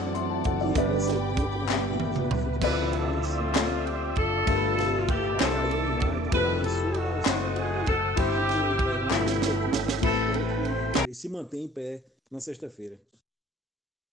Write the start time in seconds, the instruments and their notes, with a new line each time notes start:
Already playing: fingered electric bass F#2, tonewheel organ E3 F#3 C4, upright piano A3 D4 F#4 C5 D5, string section D5 F#5 A5
0.14 upright piano E5 C6, closed hi-hat
0.30 upright piano C5 A5
0.44 fingered electric bass F#1, tonewheel organ E3 F#3 C4, upright piano A4 F#5, kick, closed hi-hat
0.61 upright piano F#4 D5
0.75 fingered electric bass G1, upright piano G2 B3 D4 G4 D5, tonewheel organ D3 G3 B3 B4, string section G5 B5 D6, kick, closed hi-hat
1.07 tonewheel organ G4, snare, closed hi-hat
1.37 tonewheel organ G4, kick, closed hi-hat
1.68 tonewheel organ D3 G3 B3, upright piano B3 D4 G4 E5, snare, clap
2.00 high tom
2.15 tonewheel organ B4, mid tom
2.31 fingered electric bass C#2, mid tom
2.61 fingered electric bass D2, upright piano D3 F3 C4 A4 D5 E5, horn section E4 F4 B4, tonewheel organ D5 E5 E6, kick, crash
2.93 horn section A4, ride
3.25 horn section A3 C4 F4, ride
3.53 upright piano C4 F4 A4 D5 E5, snare, clap, ride
3.87 horn section G4, ride
4.16 fingered electric bass F#1, horn section D4 F4 A4, kick, ride
4.46 fingered electric bass G1, upright piano G2 A3 F4 G4 A#4 E5, tonewheel organ F4 B4 A5, kick, ride
4.56 upright piano B4
4.78 snare, ride
4.96 horn section F4
5.09 horn section G4, kick, ride
5.39 fingered electric bass C2, upright piano C3 A#3 D4 E4 A4 C5, tonewheel organ A#3 E5 D6, horn section D4 E4 A4, snare, clap, ride
5.71 ride
6.00 fingered electric bass E1, kick, ride
6.32 fingered electric bass F1, upright piano F3 G3 C4 E4 A4, horn section E4 G4 B4, tonewheel organ A4 E6, kick, ride
6.64 horn section A4, ride
6.94 horn section A3 D#4 F#4, ride
7.24 fingered electric bass F#1, upright piano A3 C4 D#4 F#4 C5, tonewheel organ C5 F#5 D#6, snare, clap, ride
7.56 horn section G#4, ride
7.86 fingered electric bass F#1, horn section A4, kick, ride
8.16 fingered electric bass G1, upright piano G2 E4 G4 C5, horn section C4 E4 G4, tonewheel organ E5 G5 E6, kick, ride
8.49 snare, ride
8.79 kick, ride
9.09 fingered electric bass G1, upright piano G2 F3 A3 E4 G4 B4, horn section A3 B3 E4, tonewheel organ A4 E5 G5 B5, snare, clap
9.27 snare
9.42 snare
9.73 fingered electric bass G#1, snare
9.88 snare
10.01 fingered electric bass A1, upright piano A2 A3 B3 E4 G4 B4, tonewheel organ C4 G5, horn section C4 E4 A4, kick, crash
10.08 upright piano C4
10.34 horn section B4, ride
10.65 horn section C5, ride
10.94 fingered electric bass C2, upright piano C3 E3 G#3 C4 G#4 D#5, horn section D#4 E4 A#4, tonewheel organ A#4 D#5 G#5 C6, snare, clap, ride